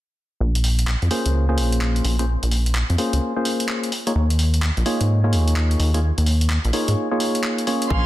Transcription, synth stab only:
0, 0, Header, 1, 2, 480
1, 0, Start_track
1, 0, Key_signature, -5, "minor"
1, 0, Tempo, 468750
1, 415, Time_signature, 4, 2, 24, 8
1, 8250, End_track
2, 0, Start_track
2, 0, Title_t, "Synth stab"
2, 0, Program_c, 0, 62
2, 1134, Note_on_c, 0, 58, 86
2, 1134, Note_on_c, 0, 61, 76
2, 1134, Note_on_c, 0, 65, 75
2, 1134, Note_on_c, 0, 68, 77
2, 1134, Note_on_c, 0, 72, 87
2, 1490, Note_off_c, 0, 58, 0
2, 1490, Note_off_c, 0, 61, 0
2, 1490, Note_off_c, 0, 65, 0
2, 1490, Note_off_c, 0, 68, 0
2, 1490, Note_off_c, 0, 72, 0
2, 1525, Note_on_c, 0, 58, 90
2, 1525, Note_on_c, 0, 61, 78
2, 1525, Note_on_c, 0, 65, 82
2, 1525, Note_on_c, 0, 68, 83
2, 1525, Note_on_c, 0, 72, 96
2, 2209, Note_off_c, 0, 65, 0
2, 2209, Note_off_c, 0, 68, 0
2, 2210, Note_off_c, 0, 58, 0
2, 2210, Note_off_c, 0, 61, 0
2, 2210, Note_off_c, 0, 72, 0
2, 2245, Note_on_c, 0, 58, 76
2, 2245, Note_on_c, 0, 61, 70
2, 2245, Note_on_c, 0, 65, 69
2, 2245, Note_on_c, 0, 68, 67
2, 2245, Note_on_c, 0, 72, 84
2, 2301, Note_off_c, 0, 58, 0
2, 2301, Note_off_c, 0, 61, 0
2, 2301, Note_off_c, 0, 65, 0
2, 2301, Note_off_c, 0, 68, 0
2, 2301, Note_off_c, 0, 72, 0
2, 3054, Note_on_c, 0, 61, 73
2, 3054, Note_on_c, 0, 65, 77
2, 3054, Note_on_c, 0, 68, 75
2, 3054, Note_on_c, 0, 72, 95
2, 3055, Note_on_c, 0, 58, 86
2, 3410, Note_off_c, 0, 58, 0
2, 3410, Note_off_c, 0, 61, 0
2, 3410, Note_off_c, 0, 65, 0
2, 3410, Note_off_c, 0, 68, 0
2, 3410, Note_off_c, 0, 72, 0
2, 3445, Note_on_c, 0, 61, 82
2, 3446, Note_on_c, 0, 58, 87
2, 3446, Note_on_c, 0, 65, 81
2, 3446, Note_on_c, 0, 68, 79
2, 3446, Note_on_c, 0, 72, 96
2, 4004, Note_off_c, 0, 58, 0
2, 4004, Note_off_c, 0, 61, 0
2, 4004, Note_off_c, 0, 65, 0
2, 4004, Note_off_c, 0, 68, 0
2, 4004, Note_off_c, 0, 72, 0
2, 4165, Note_on_c, 0, 68, 68
2, 4166, Note_on_c, 0, 58, 78
2, 4166, Note_on_c, 0, 63, 70
2, 4166, Note_on_c, 0, 65, 71
2, 4166, Note_on_c, 0, 73, 86
2, 4221, Note_off_c, 0, 68, 0
2, 4222, Note_off_c, 0, 58, 0
2, 4222, Note_off_c, 0, 63, 0
2, 4222, Note_off_c, 0, 65, 0
2, 4222, Note_off_c, 0, 73, 0
2, 4974, Note_on_c, 0, 58, 83
2, 4974, Note_on_c, 0, 63, 78
2, 4974, Note_on_c, 0, 65, 75
2, 4974, Note_on_c, 0, 68, 74
2, 4974, Note_on_c, 0, 73, 93
2, 5329, Note_off_c, 0, 73, 0
2, 5330, Note_off_c, 0, 58, 0
2, 5330, Note_off_c, 0, 63, 0
2, 5330, Note_off_c, 0, 65, 0
2, 5330, Note_off_c, 0, 68, 0
2, 5365, Note_on_c, 0, 58, 94
2, 5365, Note_on_c, 0, 63, 81
2, 5365, Note_on_c, 0, 65, 78
2, 5365, Note_on_c, 0, 68, 82
2, 5365, Note_on_c, 0, 73, 99
2, 6049, Note_off_c, 0, 63, 0
2, 6050, Note_off_c, 0, 58, 0
2, 6050, Note_off_c, 0, 65, 0
2, 6050, Note_off_c, 0, 68, 0
2, 6050, Note_off_c, 0, 73, 0
2, 6085, Note_on_c, 0, 58, 79
2, 6085, Note_on_c, 0, 63, 66
2, 6085, Note_on_c, 0, 65, 71
2, 6085, Note_on_c, 0, 68, 68
2, 6085, Note_on_c, 0, 73, 80
2, 6141, Note_off_c, 0, 58, 0
2, 6141, Note_off_c, 0, 63, 0
2, 6141, Note_off_c, 0, 65, 0
2, 6141, Note_off_c, 0, 68, 0
2, 6141, Note_off_c, 0, 73, 0
2, 6893, Note_on_c, 0, 73, 91
2, 6894, Note_on_c, 0, 58, 83
2, 6894, Note_on_c, 0, 63, 75
2, 6894, Note_on_c, 0, 65, 75
2, 6894, Note_on_c, 0, 68, 77
2, 7249, Note_off_c, 0, 58, 0
2, 7249, Note_off_c, 0, 63, 0
2, 7249, Note_off_c, 0, 65, 0
2, 7249, Note_off_c, 0, 68, 0
2, 7249, Note_off_c, 0, 73, 0
2, 7285, Note_on_c, 0, 58, 94
2, 7285, Note_on_c, 0, 63, 78
2, 7285, Note_on_c, 0, 65, 83
2, 7285, Note_on_c, 0, 68, 80
2, 7285, Note_on_c, 0, 73, 99
2, 7837, Note_off_c, 0, 58, 0
2, 7837, Note_off_c, 0, 63, 0
2, 7837, Note_off_c, 0, 65, 0
2, 7837, Note_off_c, 0, 68, 0
2, 7837, Note_off_c, 0, 73, 0
2, 7854, Note_on_c, 0, 58, 74
2, 7854, Note_on_c, 0, 65, 69
2, 7854, Note_on_c, 0, 68, 66
2, 7854, Note_on_c, 0, 73, 81
2, 7855, Note_on_c, 0, 61, 69
2, 8250, Note_off_c, 0, 58, 0
2, 8250, Note_off_c, 0, 61, 0
2, 8250, Note_off_c, 0, 65, 0
2, 8250, Note_off_c, 0, 68, 0
2, 8250, Note_off_c, 0, 73, 0
2, 8250, End_track
0, 0, End_of_file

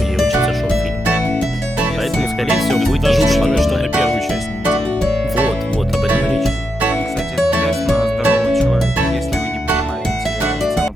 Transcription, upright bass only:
0, 0, Header, 1, 2, 480
1, 0, Start_track
1, 0, Key_signature, 3, "major"
1, 0, Tempo, 359712
1, 929, Time_signature, 4, 2, 24, 8
1, 14518, End_track
2, 0, Start_track
2, 0, Title_t, "Upright bass"
2, 0, Program_c, 0, 32
2, 0, Note_on_c, 0, 37, 87
2, 378, Note_off_c, 0, 37, 0
2, 452, Note_on_c, 0, 35, 85
2, 859, Note_off_c, 0, 35, 0
2, 930, Note_on_c, 0, 33, 92
2, 1680, Note_off_c, 0, 33, 0
2, 1890, Note_on_c, 0, 28, 77
2, 2640, Note_off_c, 0, 28, 0
2, 2848, Note_on_c, 0, 33, 90
2, 3599, Note_off_c, 0, 33, 0
2, 3809, Note_on_c, 0, 28, 85
2, 4559, Note_off_c, 0, 28, 0
2, 4763, Note_on_c, 0, 38, 88
2, 5515, Note_off_c, 0, 38, 0
2, 5728, Note_on_c, 0, 33, 74
2, 6478, Note_off_c, 0, 33, 0
2, 6685, Note_on_c, 0, 33, 95
2, 7436, Note_off_c, 0, 33, 0
2, 7642, Note_on_c, 0, 28, 80
2, 8394, Note_off_c, 0, 28, 0
2, 8605, Note_on_c, 0, 33, 92
2, 9356, Note_off_c, 0, 33, 0
2, 9563, Note_on_c, 0, 40, 83
2, 10315, Note_off_c, 0, 40, 0
2, 10515, Note_on_c, 0, 33, 90
2, 11270, Note_off_c, 0, 33, 0
2, 11476, Note_on_c, 0, 35, 94
2, 11888, Note_off_c, 0, 35, 0
2, 11961, Note_on_c, 0, 37, 85
2, 12372, Note_off_c, 0, 37, 0
2, 12436, Note_on_c, 0, 38, 96
2, 13191, Note_off_c, 0, 38, 0
2, 13406, Note_on_c, 0, 33, 75
2, 14158, Note_off_c, 0, 33, 0
2, 14366, Note_on_c, 0, 38, 90
2, 14518, Note_off_c, 0, 38, 0
2, 14518, End_track
0, 0, End_of_file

